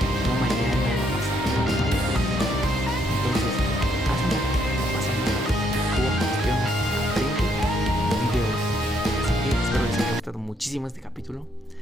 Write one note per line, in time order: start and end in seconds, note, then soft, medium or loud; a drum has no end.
0.00 0.20 C1 loud
0.00 0.49 C2 medium
0.00 0.48 G2 medium
0.00 0.24 C3 medium
0.00 0.22 D#3 medium
0.00 0.25 G3 loud
0.00 0.23 C4 medium
0.00 0.24 D#4 medium
0.00 1.91 D#4 medium
0.00 0.25 G4 medium
0.00 1.90 G4 medium
0.00 0.98 C5 medium
0.00 1.90 C5 medium
0.00 1.91 D#5 medium
0.00 kick loud
0.00 open hi-hat medium
0.23 0.53 A#1 medium
0.23 0.36 D#3 medium
0.23 0.50 G3 medium
0.23 0.37 C4 medium
0.23 0.36 D#4 medium
0.23 0.35 G4 medium
0.23 kick medium
0.23 open hi-hat medium
0.27 0.49 C3 medium
0.36 0.47 C4 medium
0.36 0.48 D#4 medium
0.36 0.48 G4 medium
0.47 0.97 G2 medium
0.47 0.60 C3 loud
0.47 0.60 D#3 loud
0.47 0.61 C4 loud
0.47 0.60 D#4 loud
0.47 0.58 G4 loud
0.47 0.61 F5 loud
0.47 snare loud
0.47 open hi-hat medium
0.51 0.73 G3 medium
0.59 1.09 C2 medium
0.59 0.72 C4 soft
0.59 0.73 D#4 medium
0.59 0.72 G4 medium
0.59 0.73 D#5 loud
0.72 1.21 C3 medium
0.72 1.08 D#3 medium
0.72 1.20 G3 medium
0.72 1.09 C4 medium
0.72 1.08 D#4 medium
0.72 1.06 G4 medium
0.72 0.86 C5 medium
0.72 kick medium
0.72 open hi-hat medium
0.85 0.97 A#4 medium
0.96 1.09 G4 medium
0.96 1.63 A#4 medium
0.96 open hi-hat medium
1.07 1.37 G1 loud
1.07 1.19 C4 soft
1.07 1.21 D#4 medium
1.07 1.22 F4 loud
1.07 1.20 G4 medium
1.19 1.43 C3 medium
1.19 1.32 D#3 medium
1.19 1.44 G3 medium
1.19 1.33 C4 medium
1.19 1.44 D#4 medium
1.19 1.31 D#4 medium
1.19 1.30 G4 medium
1.19 open hi-hat medium
1.31 1.44 C4 soft
1.31 1.44 D#4 medium
1.31 1.44 G4 medium
1.43 1.66 D1 medium
1.43 1.90 C2 medium
1.43 1.90 G2 medium
1.43 1.68 C3 medium
1.43 1.66 D#3 medium
1.43 1.91 G3 loud
1.43 1.68 C4 medium
1.43 1.67 C4 loud
1.43 1.68 D#4 medium
1.43 1.69 G4 medium
1.43 snare medium
1.56 mid tom medium
1.67 1.90 C1 medium
1.67 1.90 D#3 medium
1.67 1.92 G3 medium
1.67 1.91 C4 medium
1.67 1.92 D#4 medium
1.67 1.92 G4 medium
1.67 2.16 F5 medium
1.67 snare medium
1.71 1.92 C3 medium
1.79 floor tom loud
1.91 2.11 C1 medium
1.91 3.34 C2 medium
1.91 2.38 G2 loud
1.91 2.15 C3 medium
1.91 2.14 D#3 medium
1.91 2.16 G3 loud
1.91 2.15 C4 medium
1.91 2.16 D#4 medium
1.91 5.46 D#4 medium
1.91 5.46 G4 medium
1.91 2.16 G4 medium
1.91 5.46 C5 medium
1.91 5.46 D#5 medium
1.91 kick loud
1.91 crash loud
2.14 2.44 A#1 medium
2.14 2.40 C3 medium
2.14 2.28 D#3 medium
2.14 2.41 G3 medium
2.14 2.28 C4 medium
2.14 2.42 D#4 medium
2.14 2.39 D#5 medium
2.14 kick medium
2.14 open hi-hat medium
2.18 2.26 G4 medium
2.27 2.38 C4 soft
2.27 2.39 D#4 medium
2.27 2.39 G4 medium
2.38 2.87 G2 medium
2.38 2.51 C3 medium
2.38 2.51 D#3 medium
2.38 2.64 G3 medium
2.38 2.52 C4 medium
2.38 2.51 D#4 loud
2.38 2.50 G4 medium
2.38 2.62 D5 medium
2.38 snare loud
2.38 open hi-hat medium
2.51 3.01 C2 medium
2.51 2.62 C4 soft
2.51 2.63 D#4 medium
2.51 2.63 G4 medium
2.62 2.99 D#3 medium
2.62 3.11 G3 medium
2.62 2.99 C4 medium
2.62 2.99 D#4 medium
2.62 2.97 G4 medium
2.62 2.86 C5 medium
2.62 kick medium
2.62 open hi-hat medium
2.66 3.12 C3 medium
2.87 3.37 C5 medium
2.87 open hi-hat medium
2.98 3.28 G1 loud
2.98 3.10 C4 soft
2.98 3.12 D#4 soft
2.98 3.11 G4 medium
3.11 3.34 C3 medium
3.11 3.23 D#3 medium
3.11 3.36 G3 medium
3.11 3.23 C4 medium
3.11 3.22 D#4 medium
3.11 3.21 G4 medium
3.11 open hi-hat medium
3.22 3.34 C4 soft
3.22 3.35 D#4 medium
3.22 3.35 G4 medium
3.33 3.45 C1 loud
3.33 3.81 C2 medium
3.33 3.82 G2 loud
3.33 3.59 C3 medium
3.33 3.57 D#3 medium
3.33 3.83 G3 medium
3.33 3.58 C4 medium
3.33 3.59 D#4 medium
3.33 3.60 G4 medium
3.33 3.83 D#5 medium
3.33 snare loud
3.33 open hi-hat medium
3.58 3.78 C1 medium
3.58 3.82 C3 medium
3.58 3.81 D#3 medium
3.58 3.83 G3 medium
3.58 3.82 C4 medium
3.58 3.83 D#4 medium
3.58 3.83 G4 medium
3.58 kick medium
3.58 open hi-hat medium
3.81 4.01 C1 loud
3.81 4.30 C2 medium
3.81 4.30 G2 loud
3.81 4.06 C3 medium
3.81 4.04 D#3 medium
3.81 4.06 G3 loud
3.81 4.06 C4 medium
3.81 4.07 D#4 medium
3.81 4.07 G4 medium
3.81 5.53 C5 medium
3.81 kick loud
3.81 open hi-hat medium
4.05 4.34 A#1 loud
4.05 4.18 D#3 medium
4.05 4.31 G3 medium
4.05 4.19 C4 medium
4.05 4.18 D#4 medium
4.05 4.16 G4 medium
4.05 kick medium
4.05 open hi-hat medium
4.09 4.30 C3 medium
4.17 4.29 C4 soft
4.17 4.29 D#4 medium
4.17 4.30 G4 medium
4.29 4.78 G2 medium
4.29 4.53 C3 medium
4.29 4.52 D#3 medium
4.29 4.54 G3 medium
4.29 4.53 C4 medium
4.29 4.54 D#4 medium
4.29 4.55 G4 medium
4.29 snare loud
4.29 open hi-hat medium
4.42 4.90 C2 medium
4.53 5.04 C3 medium
4.53 4.89 D#3 medium
4.53 5.02 G3 medium
4.53 4.90 C4 medium
4.53 4.90 D#4 medium
4.53 4.88 G4 medium
4.53 kick medium
4.53 open hi-hat medium
4.78 open hi-hat medium
4.89 5.18 G1 medium
4.89 5.02 C4 soft
4.89 5.03 D#4 medium
4.89 5.01 G4 medium
5.02 5.26 C3 medium
5.02 5.13 D#3 medium
5.02 5.27 G3 medium
5.02 5.14 C4 medium
5.02 5.14 D#4 medium
5.02 5.12 G4 medium
5.02 open hi-hat medium
5.14 5.26 C4 medium
5.14 5.26 D#4 medium
5.14 5.25 G4 medium
5.26 5.35 C1 loud
5.26 5.48 C2 medium
5.26 5.48 G2 medium
5.26 5.49 C3 medium
5.26 5.49 D#3 medium
5.26 5.49 G3 loud
5.26 5.50 C4 medium
5.26 5.50 D#4 medium
5.26 5.51 G4 medium
5.26 snare loud
5.26 open hi-hat medium
5.46 5.68 G#1 medium
5.46 5.71 G#3 medium
5.46 9.49 D#4 medium
5.46 5.74 G#4 loud
5.46 9.49 G#4 medium
5.46 5.93 D#5 medium
5.46 9.48 D#5 medium
5.46 kick loud
5.50 5.73 G#2 medium
5.50 5.74 D#3 medium
5.50 5.72 A#3 medium
5.50 5.73 D#4 medium
5.50 5.74 G#4 medium
5.50 9.48 A#4 medium
5.50 open hi-hat medium
5.72 5.93 G#1 loud
5.72 7.14 G#2 medium
5.72 6.20 D#3 medium
5.72 5.96 G#3 medium
5.72 5.97 A#3 medium
5.72 5.97 D#4 medium
5.72 5.98 G#4 medium
5.72 crash loud
5.93 6.22 G#4 medium
5.93 6.19 F5 medium
5.93 kick medium
5.93 open hi-hat medium
5.97 6.25 F2 medium
5.97 6.09 G#3 medium
5.97 6.09 A#3 medium
5.97 6.08 D#4 medium
5.97 6.06 G#4 medium
6.08 6.19 A#3 soft
6.08 6.20 D#4 medium
6.08 6.20 G#4 medium
6.18 6.68 D#3 medium
6.18 6.42 G#3 medium
6.18 6.43 A#3 medium
6.18 6.44 D#4 medium
6.18 6.40 G5 medium
6.18 snare loud
6.18 open hi-hat medium
6.22 6.44 G#4 medium
6.32 6.82 G#2 medium
6.40 6.79 G#3 medium
6.40 6.67 G#5 loud
6.40 kick medium
6.40 open hi-hat medium
6.44 6.93 G#3 medium
6.44 6.80 A#3 medium
6.44 6.79 D#4 medium
6.44 6.78 G#4 medium
6.65 7.11 F5 loud
6.65 open hi-hat medium
6.79 7.08 D#1 loud
6.79 6.90 A#3 soft
6.79 6.92 D#4 soft
6.79 6.91 G#4 soft
6.91 7.03 G#3 medium
6.91 7.03 A#3 medium
6.91 7.03 D#4 medium
6.91 7.01 G#4 medium
6.91 open hi-hat medium
7.02 7.14 A#3 medium
7.02 7.15 D#4 medium
7.02 7.15 G#4 medium
7.11 7.61 G#2 loud
7.11 7.37 G#3 medium
7.11 7.38 A#3 medium
7.11 7.38 D#5 medium
7.15 7.25 G#1 medium
7.15 7.62 D#3 medium
7.15 7.39 D#4 medium
7.15 7.40 G#4 loud
7.15 snare loud
7.15 open hi-hat medium
7.36 7.58 G#1 medium
7.36 7.61 G#3 medium
7.36 7.62 A#3 medium
7.36 7.59 C5 medium
7.36 kick medium
7.36 open hi-hat medium
7.40 7.62 D#4 medium
7.40 7.63 G#4 medium
7.60 7.82 G#1 medium
7.60 8.10 G#2 medium
7.60 8.08 D#3 loud
7.60 7.84 G#3 medium
7.60 7.85 A#3 medium
7.60 7.87 D#4 medium
7.60 8.35 A#4 medium
7.60 kick loud
7.60 open hi-hat medium
7.64 7.87 G#4 medium
7.85 8.14 F2 loud
7.85 7.98 G#3 medium
7.85 7.98 A#3 medium
7.85 7.96 D#4 medium
7.85 7.95 G#4 medium
7.85 kick medium
7.85 open hi-hat medium
7.90 8.10 G#3 medium
7.96 8.08 A#3 soft
7.96 8.09 D#4 medium
7.96 8.09 G#4 medium
8.08 8.57 D#3 medium
8.08 8.21 G#3 medium
8.08 8.21 A#3 medium
8.08 8.22 D#4 medium
8.08 8.20 G#4 loud
8.08 snare loud
8.08 open hi-hat medium
8.21 8.71 G#2 medium
8.21 8.34 A#3 soft
8.21 8.34 D#4 medium
8.21 8.33 G#4 medium
8.29 8.80 G#4 medium
8.29 8.52 D#5 medium
8.34 8.69 G#3 soft
8.34 8.70 A#3 medium
8.34 8.70 D#4 medium
8.34 kick medium
8.34 open hi-hat medium
8.38 8.68 G#4 medium
8.54 9.29 D#5 loud
8.58 open hi-hat medium
8.69 8.98 D#1 loud
8.69 8.80 A#3 soft
8.69 8.82 D#4 soft
8.69 8.81 G#4 soft
8.81 8.93 G#3 medium
8.81 8.93 A#3 medium
8.81 8.93 D#4 medium
8.81 8.91 G#4 medium
8.81 open hi-hat medium
8.93 9.04 A#3 soft
8.93 9.05 D#4 soft
8.93 9.05 G#4 medium
9.04 9.26 C1 medium
9.04 9.50 G#2 medium
9.04 9.51 D#3 medium
9.04 9.26 G#3 medium
9.04 9.27 A#3 medium
9.04 9.28 D#4 medium
9.04 9.29 G#4 medium
9.04 snare loud
9.04 open hi-hat medium
9.24 9.50 A#1 medium
9.24 9.52 G#3 medium
9.24 9.71 F5 medium
9.24 kick medium
9.24 open hi-hat medium
9.28 9.52 A#3 medium
9.28 9.53 D#4 medium
9.28 9.53 G#4 medium
9.49 9.71 A#1 loud
9.49 9.76 A#2 medium
9.49 9.73 F3 medium
9.49 10.20 D4 medium
9.49 10.20 F4 medium
9.49 10.20 A#4 medium
9.49 10.20 D5 medium
9.49 kick loud
9.49 crash loud
9.53 9.75 A#3 medium
9.53 9.75 D4 medium
9.53 9.75 F4 loud
9.53 9.77 A#4 medium
9.72 10.04 G2 loud
9.72 9.87 F3 medium
9.72 10.00 F4 medium
9.72 9.79 G5 loud
9.72 kick medium
9.72 open hi-hat medium
9.76 9.88 A#3 medium
9.76 9.87 D4 medium
9.76 9.85 A#4 medium
9.87 9.99 D4 soft
9.87 9.99 A#4 medium
9.91 9.98 A#3 soft
9.91 10.20 G#5 loud
9.98 10.20 A#2 medium
9.98 10.20 F3 medium
9.98 10.20 A#3 medium
9.98 10.20 D4 medium
9.98 10.20 F4 medium
9.98 10.20 A#4 medium
9.98 snare loud
9.98 open hi-hat medium
10.11 10.20 A#2 medium